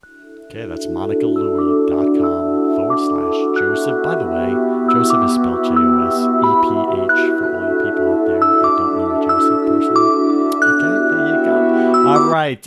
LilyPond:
<<
  \new Staff \with { instrumentName = "Synth bell" } { \time 4/4 \key d \mixolydian \tempo 4 = 136 fis'''2. e'''8 d'''8 | r4 e'''4. d'''4. | fis'''2. e'''8 d'''8 | r4 e'''4. b''8 r4 |
fis'''2. e'''8 d'''8 | r4 e'''4. d'''4. | fis'''2. e'''8 d'''8 | }
  \new Staff \with { instrumentName = "Ambient pad" } { \time 4/4 \key d \mixolydian << { <e' fis' e''>1~ | <e' fis' e''>1~ | <e' fis' e''>1~ | <e' fis' e''>1~ |
<e' fis' e''>1~ | <e' fis' e''>1 | <e' fis' e''>1 | } \\ { <d' a'>1~ | <d' a'>1 | <b g'>1~ | <b g'>1 |
<d' a'>1~ | <d' a'>1 | <b g'>1 | } >> }
>>